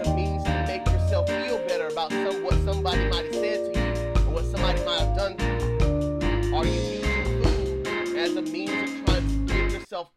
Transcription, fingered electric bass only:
X:1
M:4/4
L:1/16
Q:1/4=73
K:Bbmix
V:1 name="Fingered electric bass" clef=bass
E,,2 E,, z F,,2 z6 E,,2 A,,, z | z2 B,,,2 A,,, B,,, G,,, z A,,, z B,,, B,,, D,,2 A,,,2 | B,,, z C,, B,,, C,,2 z6 A,,,2 G,,, z |]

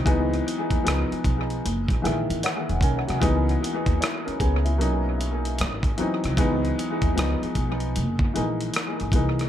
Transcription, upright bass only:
X:1
M:4/4
L:1/16
Q:"Swing 16ths" 1/4=76
K:C#dor
V:1 name="Upright bass" clef=bass
C,,2 z D,, C,, z B,,,2 F,,, A,,, A,,, G,,, z E,,, B,,, ^B,,, | C,,2 z D,, z2 C,,2 B,,,4 G,,,2 z ^B,,, | C,,2 z D,, C,, z B,,,2 F,,,2 A,,,2 z G,,, ^B,,,2 |]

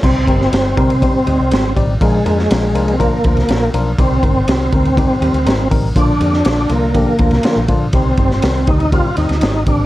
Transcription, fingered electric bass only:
X:1
M:4/4
L:1/16
Q:1/4=121
K:Cm
V:1 name="Fingered electric bass" clef=bass
C,,2 G,,,2 G,,,2 C,3 z D,, C,, A,,,2 =A,,,2 | B,,,2 F,,2 B,,,2 C,,3 z D,, C,, B,,,2 =B,,,2 | C,,2 G,,,2 C,,2 D,,3 z E,, D,, A,,,2 =A,,,2 | B,,,2 F,,2 B,,,2 C,,3 z D,, C,, z B,,, B,,2 |
C,,2 G,,,2 C,,2 D,,3 z E,, D,, A,,,2 =A,,,2 |]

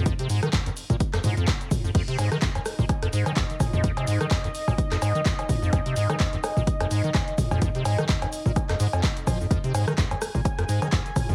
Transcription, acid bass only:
X:1
M:4/4
L:1/16
Q:"Swing 16ths" 1/4=127
K:Fm
V:1 name="Acid bass" clef=bass
F,, C, A,, E, F,, F,, z B,, z F,, A,, F,, z3 F,, | F,, C, A,, E, F,, F,, z B,, z F,, A,, E, F,, z2 F,, | F,, C, A,, E, F,, F,, z B,, z F,, A,, E, F,, z2 F,, | z C, A,, E, F,, F,, z B,, z F,, A,, E, F,, z2 F,, |
F,, C, A,, E, F,, F,, z B,, z F,, A,, F,, F,, z F, F,, | F,, C, A,, E, F,, F,, z B,, z F,, A,, E, F,, z2 F,, |]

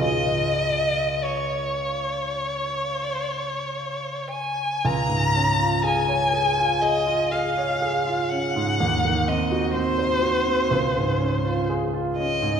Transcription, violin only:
X:1
M:4/4
L:1/8
Q:1/4=61
K:Db
V:1 name="Violin"
e2 d4- d a | b2 a2 e f2 g- | g e c4 z e |]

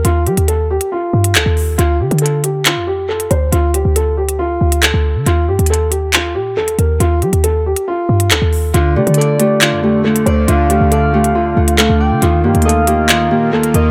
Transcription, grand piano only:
X:1
M:4/4
L:1/8
Q:1/4=138
K:Dphr
V:1 name="Grand piano"
F G A G F2 A2 | F G A G F G A c | F G A G F2 A2 | F G A G F G A B |
F G A G F2 A2 | F G A G F G A c | F G A G F2 A2 | F G A G F G A B |]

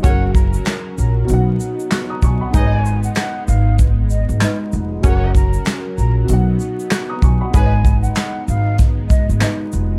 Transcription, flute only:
X:1
M:4/4
L:1/16
Q:"Swing 16ths" 1/4=96
K:G#m
V:1 name="Flute"
f2 a2 z2 a z8 z | g3 f f2 ^e2 z2 d z4 z | f2 a2 z2 a z8 z | g3 f f2 ^e2 z2 d z4 z |]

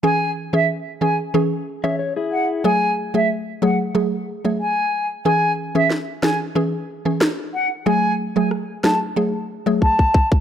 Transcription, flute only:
X:1
M:4/4
L:1/16
Q:1/4=92
K:C#m
V:1 name="Flute"
g2 z e z2 g z6 z f z | g2 z e z2 f z4 z g3 z | g2 z e z2 g z6 z f z | g2 z g z2 a z4 z a3 z |]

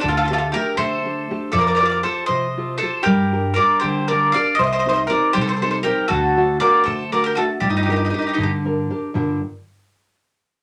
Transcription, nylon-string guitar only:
X:1
M:6/8
L:1/8
Q:3/8=79
K:Gm
V:1 name="Nylon-string guitar"
D, [A,DG] [A,DG] A, [A,DG] [A,DG] | F, [FGA] [FGA] C, [FGA] [FGA] | G, [DGB] [DGB] D, [DGB] [DGB] | C, [CEG] [CEG] G, [CEG] [CEG] |
D, [A,D^F] [A,DF] A, [A,DF] [A,DF] | G, [DGB] [DGB] D, [DGB] [DGB] | [G,,D,G,DBg] z4 z |]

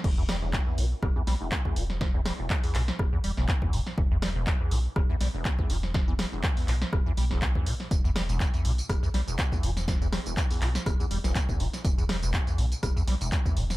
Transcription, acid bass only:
X:1
M:4/4
L:1/16
Q:"Swing 16ths" 1/4=122
K:Em
V:1 name="Acid bass" clef=bass
E,, E,, G, E,,, E,, E,, B,, z E,, E,, G, E,,, z E,, B,, z | E,, E,, G, E,,, E,, E,, B,, z E,, E,, G, E,,, E,, E,, B,, z | E,, E,, G, E,,, E,, E,, B,, z E,, E,, G, E,,, E,, E,, B,, z | E,, E,, G, E,,, E,, E,, B,, z E,, E,, G, E,,, E,, E,, B,, z |
E,, E,, G, E,,, E,, E,, B,, z E,, E,, G, E,,, E,, E,, B,, z | E,, E,, G, E,,, E,, E,, B,, z E,, E,, G, E,,, E,, E,, B,, z | E,, E,, G, E,,, z E,, B,, z E,, E,, G, E,,, E,, E,, B,, z |]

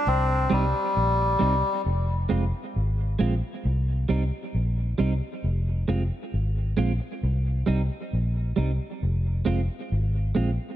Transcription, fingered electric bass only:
X:1
M:4/4
L:1/16
Q:1/4=67
K:Cm
V:1 name="Fingered electric bass" clef=bass
C,,2 C,, z B,,,2 C,, z F,,,2 F,,, z A,,,2 B,,, z | C,,2 C,, z B,,,2 C,, z F,,,2 F,,, z A,,,2 B,,, z | C,,2 C,, z B,,,2 C,, z F,,,2 F,,, z A,,,2 B,,, z |]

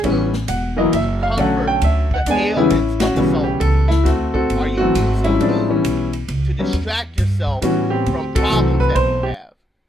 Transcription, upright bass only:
X:1
M:3/4
L:1/8
Q:"Swing" 1/4=134
K:Amix
V:1 name="Upright bass" clef=bass
A,,,2 E,,,2 F,,,2 | B,,,2 D,,2 E,,2 | A,,,2 B,,,2 C,,2 | D,,2 G,,,2 ^G,,,2 |
A,,,2 B,,,2 C,, z | E,,2 G,,2 A,,2 | D,,2 =C,,2 B,,,2 |]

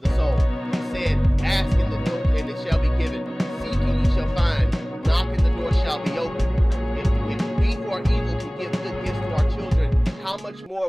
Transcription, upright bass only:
X:1
M:4/4
L:1/8
Q:"Swing 16ths" 1/4=90
K:B
V:1 name="Upright bass" clef=bass
B,,, z2 F,,,2 G,,, z2 | B,,, z2 F,,,2 G,,, z A,,,- | A,,, z2 A,,,2 G,,, z2 | A,,, z2 G,,,2 A,,, z2 |]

